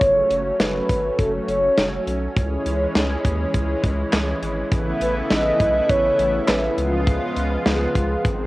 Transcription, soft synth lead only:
Already playing: C#5
0.60 B4
1.19 A4
1.48 C#5
5.01 B4
5.31 D#5
5.90 C#5
6.48 B4

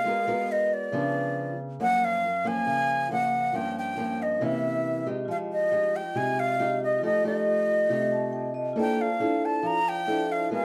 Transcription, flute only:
Already playing: F5
0.52 D#5
0.74 D5
1.82 F#5
2.04 F5
2.48 G#5
3.12 F#5
3.56 G5
3.79 G5
4.22 D#5
4.44 E5
5.31 F5
5.52 D#5
5.96 G5
6.17 G#5
6.40 F5
6.84 D#5
7.05 D#5
7.27 D#5
8.81 G5
9.01 F5
9.45 A5
9.67 A#5
9.89 G5
10.32 F5
10.54 F5

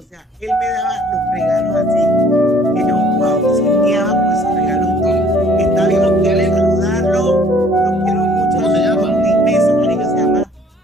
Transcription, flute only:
0.49 F#5
0.83 G5
0.94 F#5
1.39 E5
1.73 D5
1.85 E5
2.30 D5
2.64 E5
2.75 F#5
3.20 D5
3.43 C5
3.65 D5
4.10 F#5
4.44 G5
4.55 F#5
5.00 E5
5.34 D5
5.45 E5
5.91 D5
6.24 E5
6.36 E5
7.03 D5
7.26 C5
7.49 B4
7.71 F#5
8.05 G5
8.16 F#5
8.61 E5
8.95 D5
9.06 E5
9.52 D5
9.86 E5
9.97 F#5

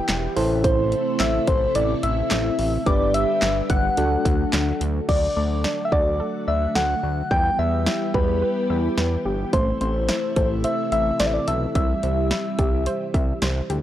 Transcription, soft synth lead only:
Already playing: G5
0.64 C5
1.20 E5
1.48 C5
1.75 D5
2.03 E5
2.87 D5
3.14 E5
3.70 F#5
5.09 D5
5.37 D5
5.85 E5
5.92 D5
6.48 E5
6.76 F#5
7.31 G5
7.59 E5
8.14 B4
9.53 C5
9.81 C5
10.37 C5
10.64 E5
10.92 E5
11.20 D5
11.27 E5
11.34 D5
11.48 E5
11.75 E5

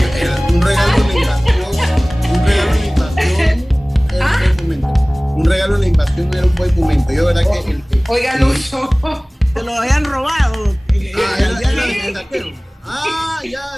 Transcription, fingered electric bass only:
0.12 F1
0.49 A#1
0.86 A#1
1.11 A#1
1.72 D#2
2.10 A#1
2.48 D#2
2.85 C#2
3.09 D#2
3.70 C#2
4.09 G#1
4.46 C#2
4.83 C#2
5.08 C#2
5.69 F#1
6.07 C#2
6.44 F#1
6.82 F#1
7.06 F#1

